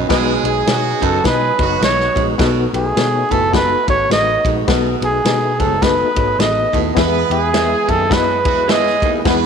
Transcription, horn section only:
0, 0, Header, 1, 2, 480
1, 0, Start_track
1, 0, Tempo, 571973
1, 86, Time_signature, 4, 2, 24, 8
1, 7930, End_track
2, 0, Start_track
2, 0, Title_t, "Horn section"
2, 0, Program_c, 0, 61
2, 91, Note_on_c, 0, 56, 125
2, 94, Note_on_c, 0, 68, 127
2, 540, Note_off_c, 0, 56, 0
2, 542, Note_off_c, 0, 68, 0
2, 582, Note_on_c, 0, 54, 98
2, 584, Note_on_c, 0, 66, 127
2, 1027, Note_off_c, 0, 54, 0
2, 1028, Note_off_c, 0, 66, 0
2, 1048, Note_on_c, 0, 56, 92
2, 1051, Note_on_c, 0, 68, 92
2, 1278, Note_off_c, 0, 56, 0
2, 1280, Note_off_c, 0, 68, 0
2, 1338, Note_on_c, 0, 54, 106
2, 1341, Note_on_c, 0, 66, 115
2, 1788, Note_off_c, 0, 54, 0
2, 1790, Note_off_c, 0, 66, 0
2, 5845, Note_on_c, 0, 71, 127
2, 5846, Note_on_c, 0, 59, 121
2, 6298, Note_off_c, 0, 59, 0
2, 6298, Note_off_c, 0, 71, 0
2, 6325, Note_on_c, 0, 56, 98
2, 6325, Note_on_c, 0, 68, 107
2, 6778, Note_off_c, 0, 56, 0
2, 6778, Note_off_c, 0, 68, 0
2, 6806, Note_on_c, 0, 54, 98
2, 6808, Note_on_c, 0, 66, 94
2, 7037, Note_off_c, 0, 54, 0
2, 7038, Note_off_c, 0, 66, 0
2, 7092, Note_on_c, 0, 54, 87
2, 7093, Note_on_c, 0, 66, 111
2, 7247, Note_off_c, 0, 54, 0
2, 7248, Note_off_c, 0, 66, 0
2, 7288, Note_on_c, 0, 56, 105
2, 7288, Note_on_c, 0, 68, 113
2, 7649, Note_off_c, 0, 56, 0
2, 7649, Note_off_c, 0, 68, 0
2, 7769, Note_on_c, 0, 71, 127
2, 7771, Note_on_c, 0, 59, 116
2, 7930, Note_off_c, 0, 59, 0
2, 7930, Note_off_c, 0, 71, 0
2, 7930, End_track
0, 0, End_of_file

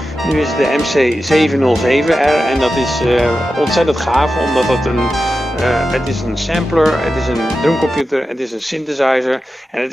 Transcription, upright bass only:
0, 0, Header, 1, 3, 480
1, 0, Start_track
1, 0, Key_signature, 0, "major"
1, 0, Tempo, 479616
1, 1269, Time_signature, 4, 2, 24, 8
1, 8013, End_track
2, 0, Start_track
2, 0, Title_t, "Upright bass"
2, 0, Program_c, 0, 32
2, 0, Note_on_c, 0, 38, 93
2, 295, Note_off_c, 0, 38, 0
2, 314, Note_on_c, 0, 40, 89
2, 608, Note_off_c, 0, 40, 0
2, 798, Note_on_c, 0, 41, 91
2, 1259, Note_off_c, 0, 41, 0
2, 1285, Note_on_c, 0, 43, 88
2, 1743, Note_off_c, 0, 43, 0
2, 1753, Note_on_c, 0, 41, 93
2, 2048, Note_off_c, 0, 41, 0
2, 2248, Note_on_c, 0, 40, 93
2, 2705, Note_off_c, 0, 40, 0
2, 2718, Note_on_c, 0, 38, 95
2, 3179, Note_off_c, 0, 38, 0
2, 3194, Note_on_c, 0, 41, 88
2, 3488, Note_off_c, 0, 41, 0
2, 3673, Note_on_c, 0, 39, 101
2, 4137, Note_off_c, 0, 39, 0
2, 4158, Note_on_c, 0, 38, 89
2, 4619, Note_off_c, 0, 38, 0
2, 4634, Note_on_c, 0, 36, 94
2, 5097, Note_off_c, 0, 36, 0
2, 5114, Note_on_c, 0, 33, 98
2, 5577, Note_off_c, 0, 33, 0
2, 5589, Note_on_c, 0, 29, 109
2, 6055, Note_off_c, 0, 29, 0
2, 6069, Note_on_c, 0, 31, 89
2, 6535, Note_off_c, 0, 31, 0
2, 6548, Note_on_c, 0, 33, 95
2, 7015, Note_off_c, 0, 33, 0
2, 7027, Note_on_c, 0, 36, 94
2, 7325, Note_off_c, 0, 36, 0
2, 7515, Note_on_c, 0, 40, 106
2, 7979, Note_off_c, 0, 40, 0
2, 8013, End_track
3, 0, Start_track
3, 0, Title_t, "Muted upright bass strokes"
3, 639, Note_on_c, 9, 29, 46
3, 739, Note_off_c, 9, 29, 0
3, 2083, Note_on_c, 9, 29, 42
3, 2184, Note_off_c, 9, 29, 0
3, 3522, Note_on_c, 9, 29, 36
3, 3622, Note_off_c, 9, 29, 0
3, 7349, Note_on_c, 9, 29, 44
3, 7449, Note_off_c, 9, 29, 0
3, 8013, End_track
0, 0, End_of_file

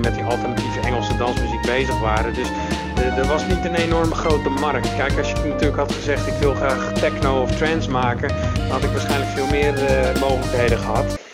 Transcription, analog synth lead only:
0, 0, Header, 1, 2, 480
1, 0, Start_track
1, 0, Tempo, 532387
1, 36, Time_signature, 4, 2, 24, 8
1, 10068, End_track
2, 0, Start_track
2, 0, Title_t, "Analog synth lead"
2, 0, Program_c, 0, 81
2, 41, Note_on_c, 0, 79, 90
2, 523, Note_on_c, 0, 82, 100
2, 536, Note_off_c, 0, 79, 0
2, 762, Note_on_c, 0, 80, 104
2, 776, Note_off_c, 0, 82, 0
2, 1372, Note_on_c, 0, 82, 102
2, 1385, Note_off_c, 0, 80, 0
2, 1962, Note_on_c, 0, 81, 92
2, 1975, Note_off_c, 0, 82, 0
2, 2137, Note_off_c, 0, 81, 0
2, 2143, Note_on_c, 0, 82, 67
2, 2202, Note_on_c, 0, 81, 97
2, 2215, Note_off_c, 0, 82, 0
2, 2676, Note_off_c, 0, 81, 0
2, 2682, Note_on_c, 0, 78, 83
2, 3603, Note_off_c, 0, 78, 0
2, 3820, Note_on_c, 0, 84, 78
2, 3879, Note_on_c, 0, 82, 102
2, 3893, Note_off_c, 0, 84, 0
2, 4362, Note_on_c, 0, 77, 94
2, 4376, Note_off_c, 0, 82, 0
2, 4594, Note_off_c, 0, 77, 0
2, 4599, Note_on_c, 0, 74, 77
2, 5282, Note_off_c, 0, 74, 0
2, 5557, Note_on_c, 0, 75, 116
2, 7202, Note_off_c, 0, 75, 0
2, 7478, Note_on_c, 0, 75, 93
2, 7748, Note_on_c, 0, 77, 76
2, 7762, Note_off_c, 0, 75, 0
2, 7838, Note_on_c, 0, 75, 70
2, 7851, Note_off_c, 0, 77, 0
2, 7920, Note_on_c, 0, 74, 64
2, 7934, Note_off_c, 0, 75, 0
2, 8009, Note_on_c, 0, 75, 78
2, 8023, Note_off_c, 0, 74, 0
2, 8096, Note_on_c, 0, 77, 98
2, 8109, Note_off_c, 0, 75, 0
2, 8446, Note_on_c, 0, 79, 91
2, 8460, Note_off_c, 0, 77, 0
2, 8683, Note_off_c, 0, 79, 0
2, 8688, Note_on_c, 0, 80, 96
2, 9057, Note_on_c, 0, 77, 96
2, 9071, Note_off_c, 0, 80, 0
2, 9404, Note_off_c, 0, 77, 0
2, 9414, Note_on_c, 0, 75, 89
2, 9651, Note_on_c, 0, 74, 87
2, 9664, Note_off_c, 0, 75, 0
2, 10068, Note_off_c, 0, 74, 0
2, 10068, End_track
0, 0, End_of_file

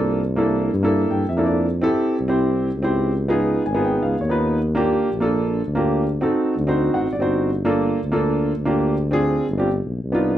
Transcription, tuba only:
0, 0, Header, 1, 2, 480
1, 0, Start_track
1, 0, Key_signature, -2, "minor"
1, 0, Tempo, 364742
1, 251, Time_signature, 4, 2, 24, 8
1, 13653, End_track
2, 0, Start_track
2, 0, Title_t, "Tuba"
2, 0, Program_c, 0, 58
2, 0, Note_on_c, 0, 36, 80
2, 898, Note_off_c, 0, 36, 0
2, 967, Note_on_c, 0, 43, 91
2, 1416, Note_off_c, 0, 43, 0
2, 1442, Note_on_c, 0, 43, 75
2, 1670, Note_off_c, 0, 43, 0
2, 1689, Note_on_c, 0, 41, 88
2, 2458, Note_off_c, 0, 41, 0
2, 2888, Note_on_c, 0, 36, 84
2, 3560, Note_off_c, 0, 36, 0
2, 3613, Note_on_c, 0, 37, 89
2, 4736, Note_off_c, 0, 37, 0
2, 4805, Note_on_c, 0, 32, 89
2, 5255, Note_off_c, 0, 32, 0
2, 5285, Note_on_c, 0, 37, 70
2, 5512, Note_off_c, 0, 37, 0
2, 5520, Note_on_c, 0, 39, 93
2, 6649, Note_off_c, 0, 39, 0
2, 6728, Note_on_c, 0, 34, 78
2, 7399, Note_off_c, 0, 34, 0
2, 7448, Note_on_c, 0, 38, 87
2, 8216, Note_off_c, 0, 38, 0
2, 8651, Note_on_c, 0, 38, 96
2, 9097, Note_off_c, 0, 38, 0
2, 9131, Note_on_c, 0, 33, 72
2, 9354, Note_off_c, 0, 33, 0
2, 9372, Note_on_c, 0, 31, 80
2, 10494, Note_off_c, 0, 31, 0
2, 10562, Note_on_c, 0, 38, 88
2, 11235, Note_off_c, 0, 38, 0
2, 11275, Note_on_c, 0, 38, 83
2, 12404, Note_off_c, 0, 38, 0
2, 12482, Note_on_c, 0, 31, 90
2, 12931, Note_off_c, 0, 31, 0
2, 12965, Note_on_c, 0, 35, 68
2, 13189, Note_off_c, 0, 35, 0
2, 13205, Note_on_c, 0, 36, 79
2, 13653, Note_off_c, 0, 36, 0
2, 13653, End_track
0, 0, End_of_file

